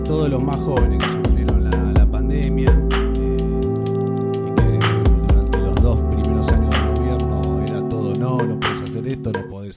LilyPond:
<<
  \new Staff \with { instrumentName = "Analog synth pad" } { \time 4/4 \key a \dorian \tempo 4 = 126 << { fis'1 | g'1~ | g'1 | fis'1~ |
fis'1 | } \\ { <e a c'>1~ | <e a c'>1~ | <e a c'>1 | <d a c'>1~ |
<d a c'>1 | } >> }
  \new Staff \with { instrumentName = "808-style bass" } { \clef bass \time 4/4 \key a \dorian c,4. c,8 r8 c,8 c,4 | a,,4. a,,2 a,8~ | a,4. a,4 a,,8 a,,4 | d,4. d,2~ d,8 |
r1 | }
  \new DrumStaff \with { instrumentName = "Drums" } \drummode { \time 4/4 hh4 hh8 <bd ss>8 <hc hh>8 <hh bd>8 <hh bd>8 <hh ss>8 | <hh bd>4 hh8 <bd ss>8 <hc hh>8 hh8 hh8 hh8 | hh4 hh8 <bd ss>8 <hc hh>8 <hh bd>8 <hh bd>8 <hh ss>8 | <hh bd>4 hh8 <bd ss>8 <hc hh>8 hh8 hh8 hh8 |
hh4 hh8 ss8 <hc hh>8 hh8 hh8 <hh ss>8 | }
>>